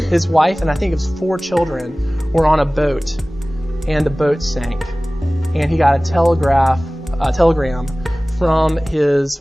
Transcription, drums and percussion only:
0.18 closed hi-hat
0.58 closed hi-hat
0.76 kick, closed hi-hat
1.39 closed hi-hat
1.57 kick, cross-stick, closed hi-hat
1.80 closed hi-hat
2.20 closed hi-hat
2.38 kick, closed hi-hat
3.02 closed hi-hat
3.19 kick, closed hi-hat
3.42 closed hi-hat
3.82 closed hi-hat
4.00 kick, closed hi-hat
4.64 closed hi-hat
4.81 kick, cross-stick, closed hi-hat
5.04 closed hi-hat
5.45 closed hi-hat
5.62 kick, closed hi-hat
6.25 closed hi-hat
6.43 kick, closed hi-hat
6.66 closed hi-hat
7.07 closed hi-hat
7.24 kick, closed hi-hat
7.88 closed hi-hat
8.05 kick, cross-stick, closed hi-hat
8.28 closed hi-hat
8.69 closed hi-hat
8.86 kick, closed hi-hat

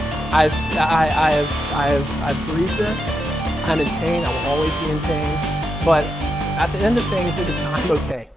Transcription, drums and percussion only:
0.32 kick, open hi-hat
0.52 kick
0.71 snare, open hi-hat
1.10 kick, snare, open hi-hat
1.32 snare
1.51 kick, crash
1.90 kick, open hi-hat
2.09 kick
2.28 snare, open hi-hat
2.68 kick, open hi-hat
3.07 kick, open hi-hat
3.46 kick, open hi-hat
3.66 kick
3.85 snare, open hi-hat
4.25 kick, open hi-hat
4.64 kick, open hi-hat
5.03 kick, open hi-hat
5.23 kick
5.42 snare, open hi-hat
5.82 kick, open hi-hat
6.21 kick, open hi-hat
6.60 kick, open hi-hat
6.80 kick
6.99 snare, open hi-hat
7.38 open hi-hat
7.77 kick, crash
7.96 kick

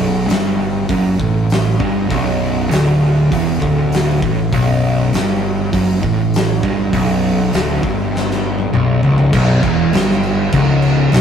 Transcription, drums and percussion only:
0.29 snare, open hi-hat
0.89 kick, open hi-hat
1.20 kick
1.50 snare, open hi-hat
1.80 kick
2.10 kick, open hi-hat
2.71 snare, open hi-hat
3.32 kick, open hi-hat
3.62 kick
3.92 snare, open hi-hat
4.22 kick
4.53 kick, open hi-hat
5.13 snare, open hi-hat
5.73 kick, open hi-hat
6.03 kick
6.34 snare, open hi-hat
6.63 kick
6.93 kick, open hi-hat
7.53 snare, open hi-hat
7.83 kick
8.16 snare
8.31 snare
8.59 high tom
8.74 mid tom
9.03 floor tom
9.18 floor tom
9.33 kick, crash
9.63 kick, crash
9.93 snare, crash
10.11 snare
10.23 crash
10.53 kick, crash
10.82 crash
11.12 snare, crash

